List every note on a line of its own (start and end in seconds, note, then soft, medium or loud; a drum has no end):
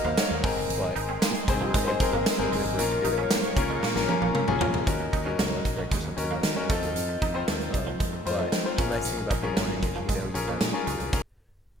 0.00 0.46 A#3 medium
0.00 0.44 D#4 medium
0.00 0.46 F#4 medium
0.00 0.32 A#4 medium
0.00 2.74 A#4 medium
0.00 0.05 C5 medium
0.00 0.31 D#5 medium
0.00 0.40 D#5 medium
0.00 0.40 F#5 medium
0.00 0.42 F6 medium
0.05 0.14 D#2 medium
0.05 0.13 A#3 medium
0.05 0.17 C5 medium
0.05 0.17 F5 medium
0.17 0.31 C#5 medium
0.17 0.30 F#5 medium
0.17 snare loud
0.17 closed hi-hat medium
0.17 tambourine medium
0.31 0.40 D#2 medium
0.31 0.43 A#4 medium
0.31 0.56 D#5 medium
0.43 0.54 G#1 loud
0.43 0.53 G#3 medium
0.43 1.29 C4 medium
0.43 1.29 D#4 medium
0.43 1.29 G#4 medium
0.43 1.29 A#4 loud
0.43 2.76 D#5 medium
0.43 2.76 G#5 medium
0.43 2.76 C6 medium
0.43 kick loud
0.43 open hi-hat medium
0.57 0.67 F#1 medium
0.70 0.89 G#1 loud
0.70 closed hi-hat loud
0.83 muted clean electric guitar stroke soft
0.96 1.16 G#1 loud
0.96 1.05 D#4 medium
0.96 closed hi-hat medium
1.09 1.18 C4 medium
1.22 1.31 A#3 medium
1.22 snare loud
1.22 closed hi-hat medium
1.22 tambourine medium
1.35 closed hi-hat soft
1.48 1.68 C2 medium
1.48 1.80 C4 medium
1.48 1.80 D#4 medium
1.48 1.80 G#4 medium
1.48 1.81 C5 loud
1.48 muted clean electric guitar stroke soft
1.48 kick medium
1.48 closed hi-hat medium
1.61 1.70 F3 medium
1.74 1.94 G#2 medium
1.74 1.83 G#3 medium
1.74 kick medium
1.74 closed hi-hat medium
1.87 1.98 C4 medium
1.87 1.98 D#4 medium
1.87 1.98 G#4 medium
1.87 1.98 C5 medium
1.87 muted clean electric guitar stroke soft
2.00 2.32 C4 medium
2.00 2.32 D#4 medium
2.00 2.32 G#4 medium
2.00 2.33 A#4 loud
2.00 kick medium
2.00 closed hi-hat medium
2.13 2.23 G#1 medium
2.13 2.22 A#3 medium
2.26 snare loud
2.26 closed hi-hat medium
2.26 tambourine medium
2.39 2.49 G#1 medium
2.39 2.71 C4 medium
2.39 2.71 D#4 medium
2.39 2.71 G#4 medium
2.39 2.72 A#4 medium
2.52 2.62 F#1 medium
2.52 2.61 G#3 medium
2.52 open hi-hat medium
2.65 2.75 G#1 medium
2.65 closed hi-hat medium
2.78 2.98 A#1 loud
2.78 3.42 A#3 medium
2.78 3.42 C#4 medium
2.78 3.43 F4 medium
2.78 4.85 A#4 medium
2.78 3.43 A#4 loud
2.78 4.85 C#5 medium
2.78 4.85 F5 medium
2.78 4.85 C#6 medium
2.78 closed hi-hat loud
2.92 muted clean electric guitar stroke soft
3.04 3.24 A#1 loud
3.04 3.13 D#4 medium
3.04 closed hi-hat medium
3.18 3.27 C#4 medium
3.31 3.39 A#3 medium
3.31 snare loud
3.31 closed hi-hat medium
3.31 tambourine medium
3.43 closed hi-hat soft
3.56 3.76 C#2 medium
3.56 3.88 A#3 medium
3.56 3.89 C#4 medium
3.56 3.89 F4 medium
3.56 3.89 A#4 medium
3.56 muted clean electric guitar stroke soft
3.56 kick medium
3.56 closed hi-hat medium
3.70 3.79 G#3 medium
3.83 3.92 A#2 medium
3.83 3.92 A#3 medium
3.83 snare medium
3.95 4.06 A#1 loud
3.95 4.06 A#3 medium
3.95 4.06 C#4 medium
3.95 4.07 F4 medium
3.95 4.07 A#4 loud
3.95 muted clean electric guitar stroke soft
3.95 snare medium
4.08 4.41 A#3 medium
4.08 4.41 C#4 medium
4.08 4.41 F4 medium
4.08 4.41 A#4 loud
4.08 high tom medium
4.22 4.32 A#1 medium
4.22 4.31 A#3 medium
4.22 high tom medium
4.35 4.46 F3 medium
4.35 4.46 C#4 medium
4.35 4.46 A#4 medium
4.35 muted fretless electric bass stroke soft
4.35 mid tom medium
4.47 4.58 A#1 medium
4.47 4.80 A#3 medium
4.47 4.80 C#4 medium
4.47 4.80 F4 medium
4.47 4.80 G#4 loud
4.47 mid tom medium
4.61 4.81 A#2 loud
4.61 4.70 F3 medium
4.61 4.83 F3 medium
4.61 4.83 C#4 medium
4.61 4.83 A#4 loud
4.61 floor tom loud
4.74 floor tom medium
4.86 5.07 D#2 medium
4.86 5.19 C#4 medium
4.86 5.19 D#4 medium
4.86 5.19 F#4 medium
4.86 5.19 A#4 medium
4.86 kick loud
4.86 closed hi-hat medium
5.00 muted clean electric guitar stroke soft
5.13 5.33 D#2 medium
5.13 5.22 D#4 medium
5.13 kick medium
5.13 closed hi-hat soft
5.25 6.01 C#4 medium
5.25 5.35 C#4 medium
5.25 6.01 D#4 medium
5.25 6.01 F#4 medium
5.25 6.01 A#4 medium
5.39 5.59 C#2 medium
5.39 5.48 A#3 medium
5.39 snare loud
5.39 closed hi-hat medium
5.65 5.85 A#1 medium
5.65 muted clean electric guitar stroke soft
5.65 kick medium
5.65 closed hi-hat medium
5.79 5.87 F#3 medium
5.91 6.11 D#2 medium
5.91 6.00 G#3 medium
5.91 kick medium
5.91 closed hi-hat medium
6.05 muted clean electric guitar stroke soft
6.17 6.37 D#2 medium
6.17 6.49 C#4 medium
6.17 6.49 D#4 medium
6.17 6.50 F#4 medium
6.17 6.50 A#4 medium
6.17 closed hi-hat medium
6.31 6.40 A#3 medium
6.43 6.53 D#3 medium
6.43 snare loud
6.43 closed hi-hat medium
6.56 6.69 C#4 medium
6.56 6.68 D#4 medium
6.56 6.70 F#4 medium
6.56 6.70 A#4 medium
6.69 6.80 F2 medium
6.69 6.79 A3 medium
6.69 7.23 C4 medium
6.69 7.23 D#4 medium
6.69 7.23 F4 medium
6.69 7.23 A4 medium
6.69 kick loud
6.69 closed hi-hat medium
6.82 6.93 D#2 medium
6.82 closed hi-hat soft
6.96 7.15 F2 loud
6.96 closed hi-hat medium
7.09 muted clean electric guitar stroke soft
7.22 7.42 F2 loud
7.22 7.31 D#4 medium
7.22 kick medium
7.22 closed hi-hat soft
7.34 8.09 C4 medium
7.34 7.44 C4 medium
7.34 8.09 D#4 medium
7.34 8.10 F4 medium
7.34 8.10 C5 medium
7.48 7.67 D#2 medium
7.48 7.57 A3 medium
7.48 snare loud
7.48 closed hi-hat medium
7.61 closed hi-hat soft
7.74 7.94 C2 medium
7.74 muted clean electric guitar stroke soft
7.74 kick medium
7.74 closed hi-hat medium
7.87 7.96 F3 medium
8.00 8.20 F2 medium
8.00 8.09 G#3 medium
8.00 kick medium
8.00 closed hi-hat medium
8.13 muted clean electric guitar stroke soft
8.25 8.46 F2 medium
8.25 8.58 C4 medium
8.25 8.58 D#4 medium
8.25 8.58 F4 medium
8.25 8.59 C5 medium
8.25 closed hi-hat medium
8.39 8.48 A3 medium
8.52 8.62 F3 medium
8.52 snare loud
8.52 closed hi-hat medium
8.65 8.78 C4 medium
8.65 8.78 D#4 medium
8.65 8.77 F4 medium
8.65 8.79 C5 medium
8.78 8.88 A#1 medium
8.78 8.87 F3 medium
8.78 9.31 C#4 medium
8.78 9.32 F4 medium
8.78 9.32 G#4 medium
8.78 9.32 A#4 medium
8.78 kick loud
8.78 closed hi-hat medium
8.91 9.01 G#1 medium
8.91 closed hi-hat soft
9.05 9.24 A#1 loud
9.05 closed hi-hat loud
9.17 muted clean electric guitar stroke soft
9.30 9.50 A#1 medium
9.30 9.39 D#4 medium
9.30 kick medium
9.30 closed hi-hat medium
9.43 10.18 C#4 medium
9.43 9.52 C#4 medium
9.43 10.18 F4 medium
9.43 10.18 G#4 medium
9.43 10.19 A#4 medium
9.57 9.83 G#1 medium
9.57 9.65 A#3 medium
9.57 snare loud
9.57 closed hi-hat medium
9.83 10.02 F1 medium
9.83 muted clean electric guitar stroke soft
9.83 kick medium
9.83 closed hi-hat medium
9.96 10.05 F3 medium
10.09 10.28 A#1 medium
10.09 10.18 G#3 medium
10.09 kick medium
10.09 closed hi-hat medium
10.22 muted clean electric guitar stroke soft
10.34 10.54 A#1 medium
10.34 10.67 C#4 medium
10.34 10.67 F4 medium
10.34 10.67 G#4 medium
10.34 10.67 A#4 medium
10.34 closed hi-hat medium
10.48 10.57 A#3 medium
10.61 10.71 A#2 medium
10.61 snare loud
10.61 closed hi-hat medium
10.73 11.06 C#4 medium
10.73 11.06 F4 medium
10.73 11.06 G#4 medium
10.73 11.06 A#4 medium
10.87 10.97 C#2 medium
10.87 10.96 G#3 medium
10.87 closed hi-hat medium
11.00 11.10 C2 medium
11.00 closed hi-hat soft
11.13 11.22 C#2 loud
11.13 11.22 C#4 medium
11.13 11.22 F4 medium
11.13 11.22 G#4 medium
11.13 11.22 A#4 medium
11.13 kick loud
11.13 closed hi-hat medium